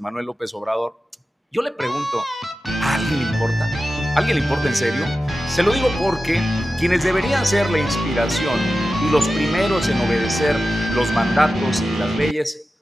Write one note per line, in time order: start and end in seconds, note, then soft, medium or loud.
1.81 2.31 C#5 medium
2.31 2.43 B4 medium
2.43 2.50 E5 medium
2.65 3.06 A1 medium
2.65 3.07 A2 medium
2.65 3.09 G5 medium
3.08 3.31 E2 medium
3.08 3.30 E3 medium
3.08 3.28 F#5 medium
3.31 3.71 A1 medium
3.31 3.65 A2 medium
3.31 3.74 A5 medium
3.72 3.97 D2 medium
3.72 3.97 D3 loud
3.72 4.21 A5 medium
3.98 4.36 D2 medium
3.98 4.31 D3 medium
4.21 4.36 G5 medium
4.39 4.61 D2 medium
4.39 4.63 D3 medium
4.39 5.06 G5 medium
4.62 5.02 G2 medium
4.62 5.03 G3 medium
5.05 5.27 D2 medium
5.05 5.24 D3 medium
5.05 5.13 F#5 medium
5.29 5.68 E1 medium
5.29 5.69 E2 medium
5.29 5.70 G#5 medium
5.70 5.92 B1 medium
5.70 5.93 B2 medium
5.70 5.92 G5 medium
5.93 6.32 E1 medium
5.93 6.27 E2 medium
5.93 7.21 G#5 medium
6.34 6.57 A1 medium
6.34 6.58 A2 medium
6.58 6.97 E1 medium
6.58 6.92 E2 medium
6.99 7.22 E1 medium
6.99 7.23 E2 medium
7.22 7.85 G1 medium
7.22 7.89 G2 medium
7.22 7.87 B4 medium
7.87 8.39 A1 medium
7.87 8.26 A2 medium
7.87 8.26 E3 medium
7.87 7.98 C#5 medium
8.30 8.51 A2 medium
8.30 8.52 E3 medium
8.30 8.93 C5 medium
8.52 8.85 A1 medium
8.52 8.91 A2 medium
8.52 8.91 F#3 medium
8.93 9.13 A1 medium
8.93 9.16 A2 medium
8.93 9.16 F#3 medium
8.93 9.19 C#5 medium
9.17 9.50 A1 medium
9.17 9.56 A2 medium
9.17 9.56 E3 medium
9.17 9.35 D5 medium
9.35 9.58 D#5 medium
9.57 9.77 A1 medium
9.57 9.81 A2 medium
9.57 9.81 E3 medium
9.57 9.81 E5 medium
9.81 10.15 A1 medium
9.81 10.21 A2 medium
9.81 10.21 F#3 medium
9.81 10.24 G5 medium
10.23 10.43 E2 medium
10.23 10.46 A2 medium
10.23 10.46 F#3 medium
10.23 11.51 G5 medium
10.48 10.81 A1 medium
10.48 10.87 A2 medium
10.48 10.86 E3 medium
10.89 11.08 A1 medium
10.89 11.12 A2 medium
10.89 11.12 E3 medium
11.13 11.46 A1 medium
11.13 11.51 A2 medium
11.13 11.51 F#3 medium
11.54 11.73 G2 medium
11.54 11.76 A2 medium
11.54 11.76 F#3 medium
11.77 12.10 E2 medium
11.77 12.16 A2 medium
11.77 12.17 E3 medium
12.18 12.31 A1 medium
12.18 12.31 A2 medium
12.18 12.31 E3 medium